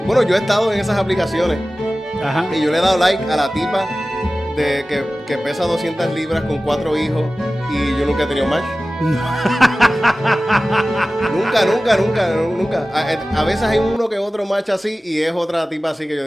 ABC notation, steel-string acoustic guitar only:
X:1
M:4/4
L:1/16
Q:"Swing" 1/4=172
K:Amix
V:1 name="Steel-string acoustic guitar"
[C,E,A,CG]2 z2 [C,E,A,CG] z3 [C,E,A,CG]2 z2 [C,E,A,CG] z [A,CG]2 | [D,A,=CFA]2 z2 [D,A,CFA] z3 [D,A,CFA]2 z2 [D,A,CFA] z [CFA]2 | [D,A,=CFA]2 z2 [D,A,CFA] z3 [D,A,CFA]2 z2 [D,A,CFA] z [CFA]2 | [^D,F,^B,^DA]2 z2 [D,F,B,DA] z3 [D,F,B,DA]2 z2 [D,F,B,DA] z [B,DA]2 |
[C,E,A,CG]2 z2 [C,E,A,CG] z3 [C,E,A,CG]2 z2 [C,E,A,CG] z [A,CG]2 | [B,,F,A,DF]2 z2 [B,,F,A,DF] z3 [B,,F,A,DF]2 z2 [B,,F,A,DF] z [A,DF]2 | [E,B,D^G]2 z2 [E,B,DG] z3 [E,B,DG]2 z2 [E,B,DG] z [B,DG]2 | [C,E,A,CG]2 z2 [C,E,A,CG] z3 [C,E,A,CG]2 z2 [C,E,A,CG] z [A,CG]2 |
[C,E,A,CG]2 z2 [C,E,A,CG] z3 [C,E,A,CG]2 z2 [C,E,A,CG] z [A,CG]2 | [C,E,A,CG]2 z2 [C,E,A,CG] z3 [C,E,A,CG]2 z2 [C,E,A,CG] z [A,CG]2 |]